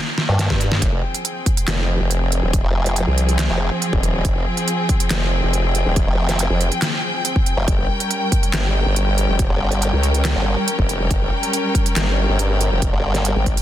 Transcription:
0.18 snare
0.29 G2
0.39 snare, closed hi-hat
0.50 G2, kick, snare
0.61 closed hi-hat
0.72 snare
0.82 F1 F3 C4 G#4 G5, kick, closed hi-hat
1.14 closed hi-hat
1.25 closed hi-hat
1.46 kick, closed hi-hat
1.57 closed hi-hat
1.68 F1, snare, clap, closed hi-hat
2.00 F1
2.11 closed hi-hat
2.32 closed hi-hat
2.43 D#1
2.53 kick, closed hi-hat
2.64 F1
2.86 closed hi-hat
2.96 closed hi-hat
3.07 C2
3.18 closed hi-hat
3.29 closed hi-hat
3.39 snare, clap, closed hi-hat
3.50 F1
3.82 closed hi-hat
3.93 D#1, kick
4.03 closed hi-hat
4.25 F1, kick, closed hi-hat
4.57 closed hi-hat
4.68 closed hi-hat
4.89 kick, closed hi-hat
5.00 closed hi-hat
5.10 F1, snare, clap, closed hi-hat
5.43 F1
5.53 closed hi-hat
5.75 closed hi-hat
5.86 D#1
5.96 kick, closed hi-hat
6.07 F1
6.29 snare, closed hi-hat
6.39 closed hi-hat
6.50 F1
6.61 closed hi-hat
6.72 closed hi-hat
6.82 snare, clap, closed hi-hat
7.25 closed hi-hat
7.36 kick
7.46 closed hi-hat
7.57 F1
7.68 G1 G3 C#4 A#4, kick, closed hi-hat
8.00 closed hi-hat
8.11 closed hi-hat
8.32 kick, closed hi-hat
8.43 closed hi-hat
8.53 G1, snare, clap, closed hi-hat
8.86 G1
8.96 closed hi-hat
9.18 closed hi-hat
9.29 F1
9.39 kick, closed hi-hat
9.50 G1
9.72 closed hi-hat
9.82 closed hi-hat
9.93 C#2
10.03 closed hi-hat
10.14 closed hi-hat
10.25 snare, clap, closed hi-hat
10.36 G1
10.68 closed hi-hat
10.79 F1, kick
10.89 closed hi-hat
11.11 G1, kick, closed hi-hat
11.43 closed hi-hat
11.53 closed hi-hat
11.75 kick, closed hi-hat
11.86 closed hi-hat
11.96 G1, snare, clap, closed hi-hat
12.29 G1
12.39 closed hi-hat
12.61 closed hi-hat
12.72 F1
12.82 kick, closed hi-hat
12.93 G1
13.15 snare, closed hi-hat
13.25 closed hi-hat
13.36 G#1
13.46 kick, closed hi-hat
13.57 closed hi-hat

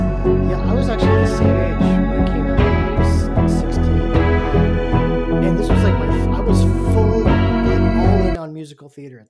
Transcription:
Already playing: F#1 A3 C#4 F#4 C#5
0.25 F#1 F#2 A3 F#4
0.64 F#2
1.02 F#1 F#2 F#3 C#4 A4, taiko
1.41 F#1 F#2 A3 C#4 A4, taiko low-mid
1.80 F#1 F#2 F#3 A3 C#4 F#4, taiko high
2.19 F#3, taiko low
2.58 E1 E2 E3 B3 E4 G#4 B4, taiko
2.97 E1 E2 E4 G#4
3.37 E1 E2 B3 E4
3.76 E2
4.14 E1 E2 E3 E4 G#4, taiko
4.54 E1 E2 G#3 E4 G#4
4.92 E1 E2 E3 B3 E4
5.32 E3
5.69 F#1 F#2 F#3 A#3 E4 F#4 A#4 E5, taiko
6.09 F#1 F#2 E4 A#4
6.48 F#1 F#2 C#4 E4 F#4
6.88 F#2
7.25 F#1 F#2 F#3 E4 A#4, taiko
7.65 F#1 F#2 A#3 E4 A#4
8.04 F#1 F#2 F#3 C#4 F#4

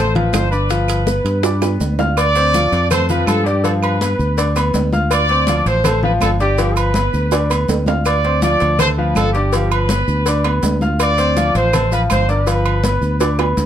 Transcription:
Already playing: A1 A3 A4 C5 A5
0.14 F3 F4 B4 F5, high conga, low conga, high timbale
0.32 G1 C5, high bongo, low bongo, high conga, high timbale, low timbale, claves, maracas
0.50 D4 B4 D5 D6, high conga, maracas
0.70 F3 F4 F5, high bongo, high conga, high timbale, maracas
0.88 high bongo, high conga, high timbale, claves, maracas
1.07 B3 B4 B5, high bongo, high conga, maracas
1.25 G2, high timbale, maracas
1.43 D4 D5 D6, high bongo, high conga, high timbale, maracas
1.62 B3 B4 B5, high bongo, high conga, high timbale, claves, maracas
1.80 D2, high conga, low timbale, maracas
1.99 F4 F5 F6, low bongo, high conga, low timbale, maracas
2.17 D5, cowbell, high conga, low agogo, claves, maracas
2.35 C4 C5 C6, cowbell, high conga, maracas
2.54 F3 F4 F5, cowbell, high conga, low agogo, maracas
2.72 F2, cowbell, high conga, low agogo, maracas
2.90 A3 A4 C5 A5, cowbell, high conga, low conga, low agogo, claves, maracas
3.09 F3 F4 B4 F5, high conga, low conga, maracas
3.26 G2 A4, cowbell, high conga, low agogo, claves, maracas
3.45 D4 G4 D5 D6, cowbell, high conga, maracas
3.63 F3 F4 A4 F5, cowbell, high conga, low agogo, maracas
3.82 B4, high conga, low agogo, claves
4.01 B3 B4 B5, cowbell, high conga, low agogo, maracas
4.19 D2, high conga, maracas
4.38 D4 D5 D6, cowbell, high conga, low agogo, maracas
4.56 B3 B4 B5, cowbell, high conga, low agogo, claves, maracas
4.74 D2, cowbell, high conga, low timbale, maracas
4.93 F4 F5 F6, high conga, maracas
5.11 D5, cowbell, high conga, low agogo, claves, maracas
5.29 C4 C5 C6, cowbell, high conga
5.47 F3 F4 F5, cowbell, high conga, low agogo, maracas
5.66 A1 C5, cowbell, high conga, low agogo, maracas
5.84 A3 A4 A5, cowbell, high conga, low conga, low agogo, claves, maracas
6.03 F3 F4 B4 F5, high conga, low conga
6.21 G1 A4, cowbell, high conga, low timbale, low agogo, claves, maracas
6.39 D4 G4 D5 D6, cowbell, high conga, maracas
6.58 F3 F4 F5, cowbell, high conga, low agogo, maracas
6.76 B4, high conga, low agogo, claves, maracas
6.94 B3 B4 B5, cowbell, high conga, low agogo, maracas
7.13 D2, high conga, maracas
7.32 D4 D5 D6, cowbell, high conga, high timbale, low agogo, maracas
7.50 B3 B4 B5, cowbell, high conga, low agogo, claves, maracas
7.69 D2, cowbell, high conga, low timbale, maracas
7.86 F4 F5 F6, high conga, low timbale, maracas
8.05 D5, cowbell, high conga, low agogo, claves, maracas
8.24 C4 C5 C6, cowbell, high conga
8.42 F3 F4 D5 F5, cowbell, high conga, low agogo, maracas
8.60 D2, cowbell, high conga, low agogo, maracas
8.79 A3 A4 C5 A5, cowbell, high conga, low conga, low agogo, claves, maracas
8.97 F3 F4 B4 F5, high conga
9.15 G1 A4, cowbell, high conga, low timbale, low agogo, claves, maracas
9.33 D4 G4 D5 D6, cowbell, high conga, maracas
9.52 F3 F4 F5, cowbell, high conga, low agogo, maracas
9.70 B4, high conga, low agogo, claves
9.89 B3 B4 B5, cowbell, high conga, low agogo, maracas
10.08 D2, high conga, maracas
10.26 D4 D5 D6, cowbell, high conga, low agogo, maracas
10.44 B3 B4 B5, cowbell, high conga, low agogo, claves
10.63 D2, cowbell, high conga, low timbale, maracas
10.81 F4 F5 F6, high conga, maracas
11.00 D5, cowbell, low agogo, claves, maracas
11.18 C4 C5 C6, cowbell, high conga, maracas
11.36 F3 F4 F5, cowbell, high conga, low agogo, maracas
11.55 A1 C5, cowbell, high conga, low agogo, maracas
11.73 A3 A4 A5, cowbell, high conga, low conga, low agogo, claves, maracas
11.92 F3 F4 B4 F5, high conga, maracas
12.10 G1 C5, cowbell, high conga, low agogo, claves, maracas
12.29 D4 B4 D5 D6, cowbell, high conga, maracas
12.46 F3 F4 F5, cowbell, high conga, low agogo, maracas
12.66 high conga, low agogo, claves
12.84 B3 B4 B5, cowbell, high conga, low agogo, maracas
13.01 D2, high conga, maracas
13.20 D4 D5 D6, cowbell, high conga, high timbale, low agogo, maracas
13.38 B3 B4 B5, cowbell, high conga, high timbale, low agogo, claves
13.57 D2, cowbell, high conga, maracas

